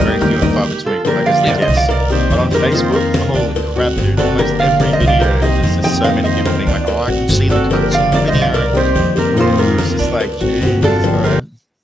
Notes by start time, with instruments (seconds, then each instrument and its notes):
Already playing: flute G4, resonator guitar played with a steel bar A#4
0.00 upright bass D#2, nylon-string guitar G3 A#3 D#4, cuban tres G4 A#4 D#5, low bongo, high conga, long guiro, maracas
0.21 upright bass D#2, nylon-string guitar G3 A#3 D#4, cuban tres G4 A#4 D#5, low bongo, high conga, long guiro, maracas
0.42 upright bass D#2, nylon-string guitar G3 A#3 D#4, cuban tres G4 A#4 D#5, low bongo, high conga, long guiro, maracas
0.84 flute F4, resonator guitar played with a steel bar A4
1.05 nylon-string guitar D3 F3 A#3 D4 G4, flute G4, resonator guitar played with a steel bar A#4, cowbell, high conga, long guiro, maracas
1.23 cuban tres F4, flute D5, resonator guitar played with a steel bar F5, high conga
1.47 flute A#4, resonator guitar played with a steel bar D5, cowbell, high conga, short guiro, maracas
1.61 flute C5, resonator guitar played with a steel bar D#5
1.67 upright bass C2, cuban tres D#5, high conga, short guiro, maracas
1.75 flute D5, resonator guitar played with a steel bar F5
1.88 flute A#4, cuban tres A#4, resonator guitar played with a steel bar D5, muted nylon-string guitar stroke, cowbell, high conga, long guiro, maracas
2.09 nylon-string guitar D#3 A#3 C4 G4, flute G4, resonator guitar played with a steel bar C5, cuban tres D#5, high conga, maracas
2.30 upright bass F2, nylon-string guitar D#3 A#3 C4 G4, cowbell, high conga, short guiro, maracas
2.51 nylon-string guitar D#3 A#3 C4 G4, flute G4, resonator guitar played with a steel bar A#4, cuban tres C5, cowbell, high conga, short guiro, maracas
2.72 nylon-string guitar D#3 A#3 C4 F4, cuban tres D#4, flute F4, resonator guitar played with a steel bar C5, cowbell, high conga, long guiro, maracas
2.92 flute F4, resonator guitar played with a steel bar A#4, high conga, maracas
3.14 cuban tres A#4, cowbell, high conga, short guiro, maracas
3.34 upright bass D2, cuban tres D4, high conga, short guiro, maracas
3.55 muted nylon-string guitar stroke, cowbell, high conga, long guiro, maracas
3.76 nylon-string guitar A3 C4 F#4, cuban tres F#4, high conga
3.96 upright bass G1, nylon-string guitar D3 A3 C4 F#4, cowbell, high conga, short guiro, maracas
4.17 nylon-string guitar A3 C4 F#4, cuban tres D4, flute F#4, resonator guitar played with a steel bar A4, cowbell, high conga, short guiro, maracas
4.38 nylon-string guitar D3 F3 A#3 D4 G4, flute G4, resonator guitar played with a steel bar A#4, cowbell, high conga, long guiro, maracas
4.59 cuban tres F4, flute D5, resonator guitar played with a steel bar F5, high conga
4.78 flute A#4, resonator guitar played with a steel bar D5, cowbell, high conga, short guiro, maracas
4.92 flute C5, resonator guitar played with a steel bar D#5
5.00 upright bass C2, cuban tres D#5, short guiro, maracas
5.06 flute D5, resonator guitar played with a steel bar F5
5.20 flute G4, cuban tres A#4, resonator guitar played with a steel bar C5, muted nylon-string guitar stroke, cowbell, long guiro, maracas
5.40 nylon-string guitar D#3 A#3 C4 G4, flute C5, cuban tres D#5, resonator guitar played with a steel bar D#5, high conga, maracas
5.62 upright bass F2, nylon-string guitar D#3 A#3 C4 G4, cowbell, high conga, short guiro, maracas
5.80 cuban tres C5, flute D#5, resonator guitar played with a steel bar G5, cowbell, high conga, short guiro, maracas
5.84 nylon-string guitar D#3 A#3 C4 G4
6.02 nylon-string guitar D#3 A#3, cuban tres D#4, flute C5, resonator guitar played with a steel bar F5, cowbell, high conga, long guiro, maracas
6.06 nylon-string guitar C4 F4
6.24 flute C5, resonator guitar played with a steel bar D#5, high conga, maracas
6.45 cuban tres A#4, cowbell, high conga, short guiro, maracas
6.66 upright bass D2, cuban tres D4, high conga, short guiro, maracas
6.86 muted nylon-string guitar stroke, cowbell, high conga, long guiro, maracas
7.07 upright bass A1, nylon-string guitar A3 C4 F#4, cuban tres F#4, high conga
7.28 upright bass G1, nylon-string guitar D3 A3 C4 F#4, cowbell, high conga, short guiro, maracas
7.49 nylon-string guitar A3 C4 F#4, cuban tres D4, flute F#4, resonator guitar played with a steel bar A4, cowbell, high conga, short guiro, maracas
7.70 nylon-string guitar D3 F3 A#3 D4 G4, flute G4, resonator guitar played with a steel bar A#4, cowbell, high conga, long guiro, maracas
7.91 cuban tres F4, flute D5, resonator guitar played with a steel bar F5, high conga, maracas
8.12 flute A#4, resonator guitar played with a steel bar D5, cowbell, high conga, short guiro, maracas
8.27 flute C5, resonator guitar played with a steel bar D#5
8.32 upright bass C2, cuban tres D#5, high conga, short guiro, maracas
8.41 flute D5, resonator guitar played with a steel bar F5
8.53 flute A#4, cuban tres A#4, resonator guitar played with a steel bar D5, muted nylon-string guitar stroke, cowbell, high conga, long guiro, maracas
8.74 nylon-string guitar D#3 A#3 C4 G4, flute G4, resonator guitar played with a steel bar C5, cuban tres D#5, high conga, maracas
8.94 upright bass F2, nylon-string guitar D#3 A#3 C4 G4, cowbell, high conga, short guiro, maracas
9.15 nylon-string guitar D#3 A#3 C4 G4, flute G4, resonator guitar played with a steel bar A#4, cuban tres C5, cowbell, high conga, short guiro, maracas
9.35 nylon-string guitar D#3 A#3 C4 F4, cuban tres D#4, flute F4, cowbell, high conga, long guiro, maracas
9.40 resonator guitar played with a steel bar C5
9.57 flute F4, resonator guitar played with a steel bar A#4, high conga, maracas
9.78 cuban tres A#4, cowbell, high conga, short guiro, maracas
9.99 upright bass D2, cuban tres D4, high conga, short guiro, maracas
10.20 muted nylon-string guitar stroke, cowbell, high conga, long guiro, maracas
10.41 upright bass A1, nylon-string guitar A3 C4 F#4, cuban tres F#4, high conga, maracas
10.61 upright bass G1, nylon-string guitar D3 A3 C4 F#4, cowbell, high conga, short guiro, maracas
10.81 nylon-string guitar A3 C4 F#4, cuban tres D4, flute F4, resonator guitar played with a steel bar A4, cowbell, high conga, short guiro, maracas
11.03 nylon-string guitar D3 F3 A#3 D4 G4, cowbell, high conga, long guiro, maracas
11.24 cuban tres F4, flute G4, resonator guitar played with a steel bar A#4, high conga, maracas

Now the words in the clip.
very few and far between, like as the Yeah. guess. But on Facebook, holy crap, dude! Almost every video, there's just so many people being like, "Oh, I can see the cuts on the video." Mm. It's just like, geez, all right.